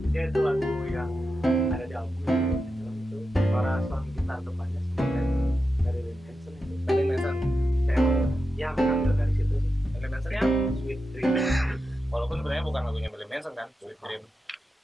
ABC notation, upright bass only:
X:1
M:4/4
L:1/8
Q:"Swing" 1/4=73
K:Dm
V:1 name="Upright bass" clef=bass
D,,2 E,,2 F,,2 A,,2 | (3G,, F,, D,, F,,2 C,,2 E,,2 | F,,2 C,,2 F,,,2 G,,,2 | A,,,2 B,,,2 C,,2 D,,2 |]